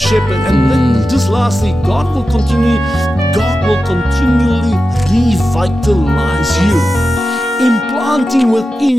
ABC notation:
X:1
M:4/4
L:1/16
Q:1/4=135
K:F#phr
V:1 name="Trumpet"
B2 A8 z6 | z6 c6 d2 e2 | c2 ^A8 z6 | z6 ^A6 B2 A2- |
^A12 z4 |]
V:2 name="Clean electric guitar"
[G,B,DA]2 B,2 D2 B,2 D2 A2 D2 B,2 | [^A,F]2 A,2 B, C A,2 C2 F2 C2 A,2 | [^A,F]2 A,2 C2 A,2 C2 F2 B, C A,2 | [^A,F]2 A,2 C2 A,2 C2 E F C2 A,2 |
[^A,F]2 A,2 C2 A,2 C2 F2 C2 A,2 |]
V:3 name="Picked electric bass" clef=bass
G,,,4 D,,2 E,,4 F,,2 G,,2 E,,,2 | F,,,4 C,,2 D,,4 E,,2 F,,2 E,,,2 | F,,,4 C,,2 D,,2 E,,2 F,,2 F,,,2 E,,,2 | F,,,4 C,,2 D,,4 E,,2 F,,2 E,,,2 |
z16 |]